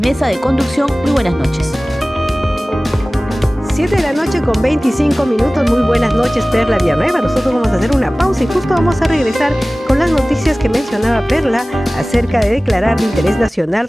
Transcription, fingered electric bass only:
X:1
M:4/4
L:1/16
Q:"Swing 16ths" 1/4=107
K:Ablyd
V:1 name="Fingered electric bass" clef=bass
E,,2 z E,,2 z F,,2 z E,, E,2 C,, C,, E,,, =E,,, | F,,,2 z F,,,2 z G,,,2 A,,,2 A,,,2 z2 D,,2 | E,,2 z E,,2 z F,,2 z E,, E,2 =A,,, A,,, ^F,,, G,,, | A,,,2 z A,,,2 z B,,,2 C,,2 C,,2 B,,,2 G,,,2 |
A,,, z2 B,,,2 z A,,,2 z A,, z A,,, z2 G,,,2 | G,,, z2 F,,,2 z F,,2 z G,, z E,, z D,, C,, _C,, |]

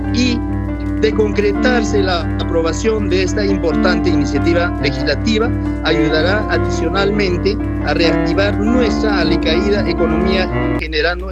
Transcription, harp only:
X:1
M:5/4
L:1/8
Q:1/4=139
K:Flyd
V:1 name="Harp"
G E2 D2 E D F G D | G E2 D2 E D F G D | F E2 D2 E D E F C | F E2 D2 E D F G D |
F D2 E F E F2 D E |]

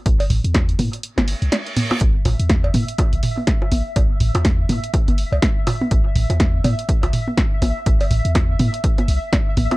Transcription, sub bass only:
X:1
M:4/4
L:1/16
Q:"Swing 16ths" 1/4=123
K:Am
V:1 name="Sub bass" clef=bass
A,,, z A,,, E,,3 A,, z2 G,,,2 C,, z4 | A,,, z A,,, E,,3 A,, z2 A,,, z4 A,,, z | A,,, z A,,, E,,3 A,, z2 G,,,2 C,, z4 | A,,, z A,,, E,,3 A,, z2 A,,, z4 A,,, z |
A,,, z A,,, E,,3 A,, z3 C,, z3 A,,, z |]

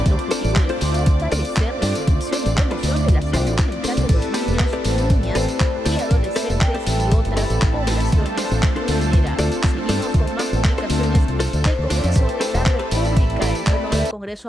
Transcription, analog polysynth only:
X:1
M:4/4
L:1/8
Q:1/4=119
K:Ddor
V:1 name="Analog polysynth"
[A,CDFc]3 [A,CDFc]3 [A,CDFc]2 | [A,CDFc]3 [A,CDF]2 [A,CDF]3 | [A,CEGB]3 [A,CEGB]3 [A,CEGB]2 | [CEGB]3 [A,CEGB]2 [A,CEGb]3 |
[A,CDFc]3 [A,CDFc]3 [A,CDFc]2 | [A,CDFc]3 [A,CDFc]2 z2 [A,CDFd] | [A,CEGc]3 [A,CEGb]3 [A,CEGb]2 |]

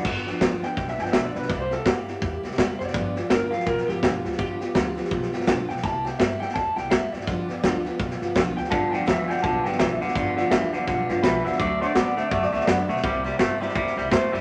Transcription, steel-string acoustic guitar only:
X:1
M:4/4
L:1/8
Q:"Swing" 1/4=166
K:Gmix
V:1 name="Steel-string acoustic guitar"
[G,,D,F,B,DG] [F,B,DG] [G,,D,F,B,DG] [F,B,DG] [F,B,DG] [F,B,DG] [G,,D,F,B,DG] [F,B,DG] | [C,G,_B,EG] [B,EG] [C,G,B,EG] [B,EG] [G,B,EG] [B,EG] [C,G,B,EG] [B,EG] | [G,,D,F,B,FG] [F,B,FG] [G,,D,F,B,FG] [F,B,FG] [F,B,FG] [F,B,FG] [G,,D,F,B,FG] [F,B,FG] | [G,,D,F,B,FG] [F,B,FG] [G,,D,F,B,FG] [F,B,FG] [F,B,FG] [F,B,FG] [G,,D,F,B,FG] [F,B,FG] |
[C,G,_B,EG] [B,EG] [C,G,B,EG] [B,EG] [G,B,EG] [B,EG] [C,G,B,EG] [B,EG] | [G,,D,F,B,FG] [F,B,FG] [G,,D,F,B,FG] [F,B,FG] [F,B,FG] [F,B,FG] [G,,D,F,B,FG] [F,B,FG] | [G,,D,F,B,FG] [F,B,FG] [G,,D,F,B,FG] [F,B,FG] [F,B,FG] [F,B,FG] [G,,D,F,B,FG] [F,B,FG] | [G,,D,F,B,FG] [F,B,FG] [G,,D,F,B,FG] [F,B,FG] [F,B,FG] [F,B,FG] [G,,D,F,B,FG] [F,B,FG] |
[D,^F,CDA] [CDA] [D,F,CDA] [CDA] [F,CDA] [CDA] [D,F,CDA] [CDA] | [C,G,_B,EG] [B,EG] [C,G,B,EG] [B,EG] [G,B,EG] [B,EG] [C,G,B,EG] [B,EG] |]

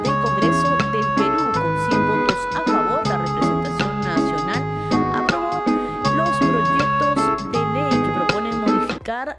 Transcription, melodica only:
X:1
M:4/4
L:1/8
Q:"Swing 16ths" 1/4=80
K:C#m
V:1 name="Melodica"
c3 A B3 A | G2 G3 F G2 | c3 A G3 A |]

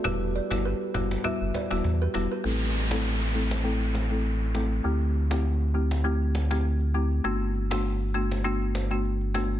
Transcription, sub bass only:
X:1
M:4/4
L:1/16
Q:"Swing 16ths" 1/4=100
K:Ador
V:1 name="Sub bass" clef=bass
E,,,3 G,,,2 z F,,,2 z F,,, z E,,, E,,2 E,,, z | A,,,16 | D,,16 | G,,,16 |]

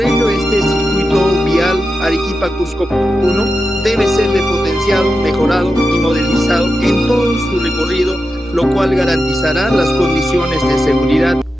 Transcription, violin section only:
X:1
M:4/4
L:1/16
Q:"Swing 16ths" 1/4=84
K:Cm
V:1 name="Violin section"
d'2 f'4 e'2 d'2 e'3 z3 | z2 f'4 e'2 d'2 c'3 z3 | d'2 f'4 e'2 d'2 f'3 z3 | z2 f'4 e'2 d'2 c'3 z3 |]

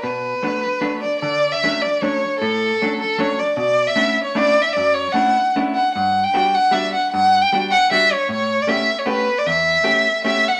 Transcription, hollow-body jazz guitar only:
X:1
M:3/4
L:1/8
Q:1/4=153
K:Bm
V:1 name="Hollow-body jazz guitar"
B,,2 [F,A,B,D] z [F,A,B,D] z | [K:D] D,2 [F,A,CD] z [F,A,CD] z | A,,2 [F,A,CD] z [F,A,CD] z | B,,2 [A,B,CDE] z [A,B,CDE] z |
F,,2 [A,B,CDE] z [A,B,CDE] z | G,,2 [G,B,DF] z [G,B,DF] z | G,,2 [G,B,DF] z [G,B,DF] z | A,,2 [A,B,CG] z [A,B,CG] z |
E,,2 [A,B,CG] z [A,B,CG] z |]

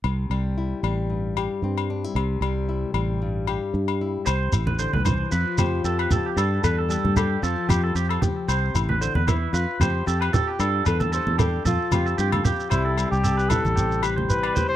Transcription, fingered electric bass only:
X:1
M:4/4
L:1/16
Q:"Swing 16ths" 1/4=114
K:C
V:1 name="Fingered electric bass" clef=bass
C,,2 C,,4 A,,,6 G,,4 | C,,2 C,,4 A,,,6 G,,4 | C,,2 A,,,3 C,,3 F,, z F,,2 F,,2 z2 | G,,2 E,,3 G,,3 F,, z F,,2 F,,2 z2 |
C,,2 A,,,3 E,,3 F,, z F,,2 F,,2 z2 | G,,2 E,,3 E,,3 F,, z F,,2 G,,2 z2 | C,,3 C,,4 A,,,8 z |]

